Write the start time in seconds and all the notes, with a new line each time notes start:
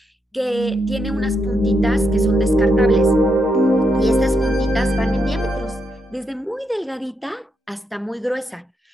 0.31 G#1 G3 G#3 D#4
0.70 D#4
1.03 G4
1.32 C5
1.39 A#4
3.54 G1 C4 G5
3.95 C5
4.76 G3
4.91 F4
4.99 D5
5.56 A#4
5.97 C4